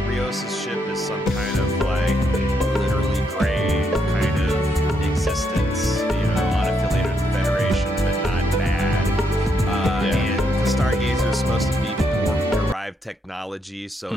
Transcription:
Already playing: G1 D3 G3 B3 D4 E4 G4 B4
0.74 A4
1.26 C2 C3 G3 C4 E4 G4 B4, kick, crash, shaker
1.42 shaker
1.54 C2, mid tom, shaker
1.69 shaker
1.80 G1 C5, cross-stick, shaker
1.95 shaker
2.07 C2 G3 C4 E4 B4, shaker
2.21 kick, mid tom, shaker
2.33 G3 C4 E4 B4, shaker
2.49 shaker
2.60 C2 C5, shaker
2.75 cross-stick, shaker
2.88 mid tom, shaker
3.03 shaker
3.15 shaker
3.30 shaker
3.35 E5
3.40 D2 F#3 A3 D4 F#4 D5, kick, shaker
3.56 mid tom, shaker
3.68 D2, shaker
3.83 shaker
3.93 A1 C#5, cross-stick, shaker
4.10 shaker
4.21 D2 A3 D4 F#4 C#5, mid tom, shaker
4.37 kick, shaker
4.47 A3 D4 F#4 A4 C#5, shaker
4.64 shaker
4.76 D2, shaker
4.90 cross-stick, mid tom, shaker
5.03 shaker
5.17 kick, shaker
5.27 C#5, kick, shaker
5.44 shaker
5.55 B1 A3 D4 E4 B4, kick, mid tom, shaker
5.71 shaker
5.83 B1, shaker
5.95 D5, shaker
6.10 A1, cross-stick, shaker
6.24 mid tom, shaker
6.36 B1 A3 D4 E4 C#5 F#5, shaker
6.51 kick, shaker
6.62 A3 D4 E4 C#5 E5, shaker
6.78 shaker
6.90 B1, mid tom, shaker
7.05 cross-stick, shaker
7.18 shaker
7.33 shaker
7.42 D5, shaker
7.59 mid tom, shaker
7.70 G1 D3 G3 D4 E4 G4 B4, kick, shaker
7.86 shaker
7.98 G1, shaker
8.13 shaker
8.24 E1, cross-stick, mid tom, shaker
8.39 shaker
8.51 G1 G3 D4 E4 B4, shaker
8.66 kick, shaker
8.79 G3 D4 E4 B4, shaker
8.92 mid tom, shaker
9.05 G1, shaker
9.19 cross-stick, shaker
9.31 A4, shaker
9.46 kick, shaker
9.59 kick, mid tom, shaker
9.73 shaker
9.84 C2 C3 G3 C4 E4 G4 B4, kick, shaker
9.99 low conga, shaker
10.12 C2, mid tom, high conga, shaker
10.26 high bongo, shaker
10.38 G1 C5, cross-stick, shaker
10.53 shaker
10.65 C2 G3 C4 E4 B4, shaker
10.80 kick, mid tom, high conga, shaker
10.92 G3 C4 E4 B4, shaker
11.07 shaker
11.19 C2 C5, high bongo, shaker
11.33 cross-stick, shaker
11.46 mid tom, shaker
11.60 high conga, low conga, shaker
11.72 shaker
11.87 shaker
11.98 D2 F#3 A3 D4 F#4 D5, kick, shaker
12.13 mid tom, low conga, shaker
12.26 D2, high conga, shaker
12.39 high bongo, shaker
12.52 A1 C#5, cross-stick, shaker
12.67 shaker

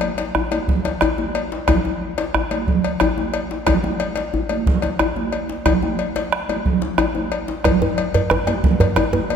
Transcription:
0.01 cowbell, high conga
0.18 cowbell, djembe slap
0.35 bombo rim, djembe slap, high conga, djembe bass
0.51 bombo rim, cowbell, djembe tone, high conga
0.68 bombo low, low conga
0.85 bombo rim, cowbell, djembe slap
1.01 bombo rim, cowbell, djembe bass
1.18 djembe tone, high conga
1.35 cowbell
1.52 djembe slap
1.68 bombo rim, bombo low, cowbell, low conga, djembe bass
1.85 djembe tone
2.01 high conga
2.18 cowbell, djembe slap
2.34 bombo rim, djembe slap, djembe bass
2.51 bombo rim, cowbell, high conga, djembe tone
2.67 bombo low, low conga
2.84 bombo rim, cowbell
3.00 bombo rim, cowbell, djembe bass
3.18 high conga, djembe tone
3.34 cowbell
3.51 djembe slap
3.67 bombo rim, bombo low, cowbell, djembe bass, low conga
3.84 high conga, djembe tone
4.00 cowbell, high conga
4.16 cowbell, djembe slap
4.34 djembe slap, high conga, djembe bass
4.49 bombo rim, cowbell, djembe tone, high conga
4.66 bombo low, low conga
4.82 bombo rim, cowbell, djembe slap
4.99 bombo rim, cowbell, djembe bass
5.16 djembe tone, high conga
5.32 cowbell
5.49 djembe slap
5.66 bombo rim, bombo low, cowbell, high conga, djembe bass, low conga
5.82 bombo rim, djembe tone, high conga
5.99 cowbell
6.16 cowbell, djembe slap
6.32 bombo rim, high conga
6.49 cowbell, djembe tone, high conga
6.65 bombo low, high conga, low conga
6.82 djembe slap, high conga
6.98 bombo rim, cowbell, high conga, djembe bass
7.15 djembe tone, high conga
7.32 cowbell
7.48 bombo rim, djembe slap, high conga
7.64 bombo rim, bombo low, cowbell, djembe tone, djembe bass, low conga
7.82 djembe tone
7.98 cowbell, high conga
8.14 cowbell, djembe slap, djembe bass
8.30 bombo rim, djembe slap, djembe tone, high conga, djembe bass
8.47 bombo rim, cowbell, djembe tone, high conga
8.63 bombo low, low conga
8.80 bombo rim, cowbell, djembe slap, djembe bass
8.96 bombo rim, cowbell, djembe tone, djembe bass
9.13 djembe tone, high conga
9.30 cowbell

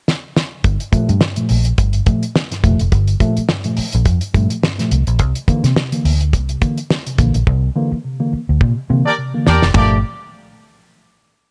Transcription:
0.08 snare
0.37 snare
0.64 G1 G2, kick, closed hi-hat
0.80 closed hi-hat
0.92 A#2 F3 A3, muted fingered electric bass stroke, kick, closed hi-hat
1.09 G2 F3 A3, closed hi-hat
1.21 G2, snare
1.36 A#2 F3 A3, closed hi-hat
1.49 A#1 F3 A3, open hi-hat
1.65 closed hi-hat
1.78 G1 F3 A3, kick, closed hi-hat
1.93 G2, closed hi-hat
2.06 A#2 F3 A3, kick, closed hi-hat
2.23 closed hi-hat
2.35 F3 A3, snare
2.51 G2, snare, closed hi-hat
2.63 F1 A#2 F3 A3, kick, closed hi-hat
2.79 F1, closed hi-hat
2.92 G1 G2, kick, closed hi-hat
3.08 closed hi-hat
3.20 A#2 F3 A3, kick, closed hi-hat
3.36 F3 A3, muted fingered electric bass stroke, closed hi-hat
3.49 G2, snare
3.64 A#2 F3 A3, closed hi-hat
3.77 F3 A3, muted fingered electric bass stroke, open hi-hat
3.92 A#1, closed hi-hat
4.05 F2 G2, kick, closed hi-hat
4.21 closed hi-hat
4.34 G2 A#2 F3 A3, kick, closed hi-hat
4.50 F3 A3, closed hi-hat
4.62 G2, snare
4.78 A#2 F3 A3, snare, closed hi-hat
4.91 C2 F3 A3, closed hi-hat
5.07 A#1, closed hi-hat
5.19 C2 C3, kick, closed hi-hat
5.35 closed hi-hat
5.48 D3 E3 A#3, muted fingered electric bass stroke, kick, closed hi-hat
5.64 C3 E3 A#3, snare, closed hi-hat
5.76 C3, snare
5.92 D3 E3 A#3, closed hi-hat
6.05 D2 E3 A#3, open hi-hat
6.21 closed hi-hat
6.33 C2 E3 A#3, kick, closed hi-hat
6.49 C3, closed hi-hat
6.61 D3 E3 A#3, kick, closed hi-hat
6.78 closed hi-hat
6.91 E3 A#3, snare
7.06 C3, closed hi-hat
7.18 A#1 D3 E3 A#3, kick, closed hi-hat
7.34 A#1, closed hi-hat
7.47 C2 C3, kick
7.76 D3 E3 A#3
7.92 E3 A#3, muted fingered electric bass stroke
8.05 C3
8.20 D3 E3 A#3
8.33 E3 A#3, muted fingered electric bass stroke
8.49 D2
8.61 A#2 C3, kick
8.90 C3 D3 E3 A#3
9.06 E3 A#3 D4 G4 A#4 D5
9.18 C3
9.34 D3 E3 A#3
9.47 E2 E3 A#3 D4 G4 A#4 D5, snare
9.62 F1, snare
9.74 G1 A#2 F3 A3 A#3 D4 G4 D5, kick, floor tom, ride bell

